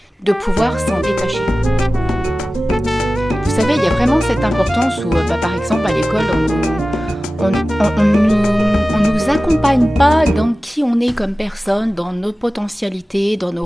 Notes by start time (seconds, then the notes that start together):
0.28 G4
0.43 A#4
0.57 D#2 D#3 D#4 D#5, high bongo, high conga, maracas
0.72 C5, high conga, maracas
0.87 G3 G4 A#4 D5, high bongo, high conga, claves, maracas
1.02 A#1 G3 G4 A#4 C5, high bongo, high conga, maracas
1.18 high bongo, high conga, maracas
1.33 G3 G4 A#4, high bongo, high conga, claves, maracas
1.48 A1, high bongo, low bongo, high conga, maracas
1.63 C3 C4 G#4 C5, high bongo, maracas
1.79 G4, high bongo, high conga, claves, maracas
1.94 E3 G3 E4 F#4, high conga, maracas
2.09 high bongo, high conga, maracas
2.24 D2 F#3 F#4 A4, high bongo, high conga, claves, maracas
2.39 high bongo, high conga, maracas
2.54 C3 C4 C5, high bongo, high conga, maracas
2.69 G1 F#3 F#4 A4, high bongo, low bongo, high conga, claves, maracas
2.84 A4, high bongo, high conga, maracas
3.00 B2 B3 B4, high bongo, maracas
3.15 B4, high conga, maracas
3.30 D3 D4 F#4 G4, high bongo, high conga, claves, maracas
3.45 G2 D3 D4 F#4 A4, high bongo, high conga, maracas
3.60 B4, high bongo, high conga, maracas
3.75 D3 D4 F#4 C#5, high bongo, high conga, claves, maracas
3.90 A#1, high bongo, low bongo, high conga, maracas
4.06 A#2 A#3 A#4 D5, high bongo, high conga, maracas
4.21 A#4, high bongo, high conga, claves, maracas
4.36 D3 D4 F4 C5, high conga, maracas
4.51 D5, high bongo, high conga, maracas
4.66 F2 D3 D4 F4 F5, high bongo, high conga, claves, maracas
4.82 high bongo, high conga, maracas
4.97 A#2 A#3 A#4, high bongo, high conga, maracas
5.11 D#2 D3 D4 F4 G#4, high bongo, low bongo, high conga, claves, maracas
5.27 A#4, high bongo, maracas
5.42 A#2 A#3 A#4, high bongo, high conga, maracas
5.57 C5, high conga, maracas
5.69 D#3 D#4 G4 C#5, high bongo, high conga, claves, maracas
5.74 D5
5.87 A#1 D#3 D#4 G4 C5, high bongo, high conga, maracas
6.02 high bongo, high conga, maracas
6.17 D#3 D#4 G4 A#4, high bongo, high conga, claves, maracas
6.32 A#1, high bongo, low bongo, high conga, maracas
6.47 A#2 A#3 G#4 A#4, high bongo, high conga, maracas
6.63 G4, high bongo, high conga, claves, maracas
6.78 D3 D4 F4, high conga, maracas
6.93 high bongo, high conga, maracas
7.08 F2 D3 D4 F4, high bongo, high conga, claves, maracas
7.24 high bongo, high conga, maracas
7.38 A#2 A#3 A#4, high bongo, high conga, maracas
7.53 D#2 D3 D4 F4 G4, high bongo, low bongo, high conga, claves, maracas
7.69 A#4, high bongo, high conga, maracas
7.84 D#3 D#4 D#5, high bongo, high conga, maracas
7.99 C5, high conga, maracas
8.14 G3 G4 A#4 D5, high bongo, high conga, claves, maracas
8.28 A#1 G3 G4 A#4 D#5, high bongo, high conga, maracas
8.44 high bongo, high conga, maracas
8.59 G3 G4 A#4, high bongo, high conga, claves, maracas
8.74 D#2, high bongo, low bongo, high conga, maracas
8.89 D#3 D#4 D#5, high bongo, high conga, maracas
9.04 high bongo, high conga, claves, maracas
9.20 G3 G4 A#4, high conga, maracas
9.35 high bongo, high conga, maracas
9.50 A#1 G3 G4 A#4, high bongo, high conga, claves, maracas
9.65 high bongo, high conga, maracas
9.80 D#3 D#4 D#5, high conga, maracas
9.96 D#2 G3 G4 A#4, low bongo, high conga, claves, maracas
10.11 low bongo, maracas
10.26 D#2 D#3 A#3 D4 D#4 G4 A#4, low bongo, low conga, claves, maracas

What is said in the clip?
de pouvoir s'en détacher. Vous savez, il y a vraiment cette importance où, bah, par exemple, à l'école, on nous, on, nous, nous accompagne pas dans qui on est comme personne, dans nos potentialités, dans nos